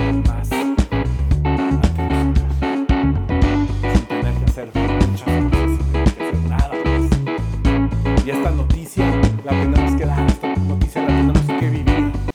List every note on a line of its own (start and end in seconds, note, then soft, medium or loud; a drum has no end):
0.00 0.22 A1 medium
0.00 0.19 C#4 medium
0.00 0.12 G#4 medium
0.00 0.11 B4 medium
0.00 open hi-hat medium
0.13 muted clean electric guitar stroke soft
0.13 closed hi-hat soft
0.25 0.48 G#1 medium
0.25 muted clean electric guitar stroke soft
0.25 kick loud
0.25 closed hi-hat medium
0.38 muted clean electric guitar stroke soft
0.51 0.72 C#4 medium
0.51 0.64 G#4 loud
0.51 0.63 B4 loud
0.51 open hi-hat medium
0.65 muted clean electric guitar stroke medium
0.65 closed hi-hat soft
0.77 muted clean electric guitar stroke soft
0.77 kick loud
0.77 snare loud
0.77 clap medium
0.77 closed hi-hat medium
0.92 1.03 A1 medium
0.92 1.03 C#4 medium
0.92 1.03 G#4 medium
0.92 1.04 B4 medium
1.04 1.17 B1 medium
1.04 muted clean electric guitar stroke soft
1.04 open hi-hat medium
1.19 1.29 C#2 medium
1.19 muted clean electric guitar stroke soft
1.19 closed hi-hat soft
1.31 1.54 D2 loud
1.31 muted clean electric guitar stroke soft
1.31 kick loud
1.31 closed hi-hat medium
1.45 1.57 C#4 medium
1.45 1.57 F#4 medium
1.45 1.58 A4 medium
1.57 1.73 C#4 medium
1.57 1.71 F#4 medium
1.57 1.70 A4 medium
1.57 open hi-hat medium
1.71 1.82 D2 medium
1.71 muted clean electric guitar stroke soft
1.71 closed hi-hat soft
1.83 2.06 E2 medium
1.83 muted clean electric guitar stroke soft
1.83 kick loud
1.83 snare loud
1.83 clap medium
1.83 closed hi-hat medium
1.98 2.09 C#4 soft
1.98 2.09 F#4 medium
1.98 2.10 A4 medium
2.10 2.33 D2 loud
2.10 2.30 C#4 medium
2.10 2.23 F#4 medium
2.10 2.23 A4 medium
2.10 open hi-hat medium
2.23 muted clean electric guitar stroke soft
2.23 closed hi-hat soft
2.35 2.59 C#2 loud
2.35 muted clean electric guitar stroke soft
2.35 kick loud
2.35 closed hi-hat medium
2.50 muted clean electric guitar stroke soft
2.50 snare soft
2.62 2.82 C#4 medium
2.62 2.76 F#4 medium
2.62 2.75 A4 loud
2.62 open hi-hat medium
2.76 muted clean electric guitar stroke medium
2.76 closed hi-hat soft
2.89 3.09 C#4 medium
2.89 3.04 F#4 medium
2.89 3.03 A4 medium
2.89 kick loud
2.89 high tom medium
3.03 3.14 D2 medium
3.03 muted clean electric guitar stroke medium
3.03 mid tom medium
3.15 3.28 F#1 medium
3.15 muted clean electric guitar stroke soft
3.15 mid tom medium
3.29 3.41 E1 medium
3.29 3.43 C#4 medium
3.29 3.42 F#4 medium
3.29 3.43 B4 medium
3.29 floor tom medium
3.41 3.65 G1 loud
3.41 3.62 D4 medium
3.41 3.56 F#4 medium
3.41 3.55 B4 medium
3.41 kick loud
3.41 crash loud
3.56 muted clean electric guitar stroke soft
3.68 3.91 G1 medium
3.68 muted clean electric guitar stroke soft
3.68 open hi-hat medium
3.82 3.95 D4 medium
3.82 3.96 F#4 medium
3.82 3.96 B4 medium
3.82 closed hi-hat soft
3.95 muted clean electric guitar stroke soft
3.95 kick loud
3.95 snare loud
3.95 clap medium
3.95 closed hi-hat medium
4.10 4.22 D4 medium
4.10 4.22 F#4 medium
4.10 4.23 B4 medium
4.22 4.44 B1 medium
4.22 muted clean electric guitar stroke soft
4.22 open hi-hat medium
4.35 muted clean electric guitar stroke soft
4.35 closed hi-hat soft
4.47 muted clean electric guitar stroke soft
4.47 kick loud
4.47 closed hi-hat medium
4.63 muted clean electric guitar stroke soft
4.74 4.97 G1 medium
4.74 4.88 D4 medium
4.74 4.88 F#4 medium
4.74 4.87 B4 medium
4.74 open hi-hat medium
4.88 5.03 D4 medium
4.88 5.03 F#4 medium
4.88 5.02 B4 medium
4.88 closed hi-hat soft
5.00 5.13 G2 medium
5.00 kick loud
5.00 snare loud
5.00 clap loud
5.00 closed hi-hat medium
5.14 muted clean electric guitar stroke medium
5.27 5.39 E2 medium
5.27 5.46 D4 medium
5.27 5.41 F#4 medium
5.27 5.40 B4 medium
5.27 open hi-hat medium
5.41 5.52 B1 medium
5.41 muted clean electric guitar stroke medium
5.41 closed hi-hat soft
5.52 5.76 C#2 loud
5.52 5.72 E4 medium
5.52 5.66 G#4 medium
5.52 5.66 B4 medium
5.52 kick loud
5.52 closed hi-hat medium
5.67 muted clean electric guitar stroke soft
5.79 6.02 C#2 medium
5.79 muted clean electric guitar stroke soft
5.79 open hi-hat medium
5.94 6.05 E4 medium
5.94 6.06 G#4 medium
5.94 6.06 B4 medium
5.94 closed hi-hat soft
6.06 kick loud
6.06 snare loud
6.06 clap medium
6.06 closed hi-hat medium
6.20 6.31 E4 medium
6.20 6.31 G#4 medium
6.20 6.31 B4 medium
6.32 6.55 E2 medium
6.32 muted clean electric guitar stroke soft
6.32 open hi-hat medium
6.46 muted clean electric guitar stroke soft
6.46 closed hi-hat soft
6.58 muted clean electric guitar stroke soft
6.58 kick loud
6.58 closed hi-hat medium
6.72 6.83 E4 soft
6.72 6.84 G#4 medium
6.72 6.85 B4 medium
6.72 snare soft
6.85 7.08 C#2 medium
6.85 7.04 E4 medium
6.85 6.98 G#4 medium
6.85 6.98 B4 loud
6.85 open hi-hat medium
6.99 muted clean electric guitar stroke medium
6.99 closed hi-hat soft
7.11 7.24 C#3 loud
7.11 muted clean electric guitar stroke soft
7.11 kick loud
7.11 snare loud
7.11 clap medium
7.11 closed hi-hat medium
7.27 7.38 E4 medium
7.27 7.38 G#4 medium
7.27 7.39 B4 medium
7.38 7.50 A1 medium
7.38 muted clean electric guitar stroke soft
7.38 open hi-hat medium
7.52 7.63 G#1 medium
7.52 muted clean electric guitar stroke medium
7.52 closed hi-hat soft
7.65 7.87 A1 loud
7.65 7.84 C#4 medium
7.65 7.79 G#4 medium
7.65 7.78 B4 loud
7.65 kick loud
7.65 closed hi-hat medium
7.79 muted clean electric guitar stroke soft
7.91 8.14 A1 medium
7.91 muted clean electric guitar stroke soft
7.91 open hi-hat medium
8.05 8.17 C#4 medium
8.05 8.18 G#4 medium
8.05 8.18 B4 medium
8.05 closed hi-hat soft
8.17 muted clean electric guitar stroke soft
8.17 kick loud
8.17 snare loud
8.17 clap medium
8.17 closed hi-hat medium
8.32 8.44 C#4 medium
8.32 8.45 G#4 medium
8.32 8.45 B4 medium
8.44 8.67 C#2 medium
8.44 muted clean electric guitar stroke medium
8.44 open hi-hat medium
8.58 muted clean electric guitar stroke soft
8.58 closed hi-hat soft
8.70 muted clean electric guitar stroke soft
8.70 kick loud
8.70 closed hi-hat medium
8.86 muted clean electric guitar stroke soft
8.97 9.19 A1 medium
8.97 9.12 C#4 medium
8.97 9.12 G#4 medium
8.97 9.11 B4 medium
8.97 open hi-hat medium
9.10 9.26 C#4 medium
9.10 9.26 G#4 medium
9.10 9.25 B4 medium
9.10 closed hi-hat soft
9.23 9.35 A2 loud
9.23 kick loud
9.23 snare loud
9.23 clap medium
9.23 closed hi-hat medium
9.39 muted clean electric guitar stroke soft
9.49 9.62 F#2 medium
9.49 9.69 C#4 medium
9.49 9.65 G#4 medium
9.49 9.64 B4 medium
9.49 open hi-hat medium
9.62 9.76 C#2 medium
9.62 muted clean electric guitar stroke medium
9.62 closed hi-hat soft
9.75 9.98 D2 loud
9.75 9.96 C#4 medium
9.75 9.90 F#4 medium
9.75 9.90 A4 medium
9.75 kick loud
9.75 closed hi-hat medium
9.91 muted clean electric guitar stroke soft
10.01 10.25 D2 medium
10.01 muted clean electric guitar stroke soft
10.01 open hi-hat medium
10.15 10.28 C#4 medium
10.15 10.29 F#4 medium
10.15 10.29 A4 medium
10.15 closed hi-hat soft
10.28 kick loud
10.28 snare loud
10.28 clap medium
10.28 closed hi-hat medium
10.43 10.55 C#4 medium
10.43 10.55 F#4 medium
10.43 10.55 A4 medium
10.55 10.78 F#2 medium
10.55 muted clean electric guitar stroke soft
10.55 open hi-hat medium
10.69 muted clean electric guitar stroke medium
10.69 closed hi-hat soft
10.81 muted clean electric guitar stroke soft
10.81 kick loud
10.81 closed hi-hat medium
10.96 11.07 C#4 medium
10.96 11.07 F#4 medium
10.96 11.08 A4 medium
10.96 snare soft
11.08 11.31 D2 medium
11.08 11.27 C#4 medium
11.08 11.23 F#4 medium
11.08 11.22 A4 medium
11.08 open hi-hat medium
11.22 muted clean electric guitar stroke medium
11.22 closed hi-hat soft
11.35 11.47 D3 loud
11.35 muted clean electric guitar stroke soft
11.35 kick loud
11.35 snare loud
11.35 clap medium
11.35 closed hi-hat medium
11.49 11.60 C#4 medium
11.49 11.61 F#4 medium
11.49 11.61 A4 medium
11.61 11.73 B2 medium
11.61 muted clean electric guitar stroke soft
11.61 open hi-hat medium
11.75 11.85 E1 medium
11.75 muted clean electric guitar stroke medium
11.75 closed hi-hat soft
11.87 12.10 G1 loud
11.87 12.06 D4 medium
11.87 12.00 F#4 medium
11.87 12.00 B4 medium
11.87 kick loud
11.87 closed hi-hat medium
12.01 muted clean electric guitar stroke soft
12.14 12.30 G1 medium
12.14 muted clean electric guitar stroke medium
12.14 open hi-hat medium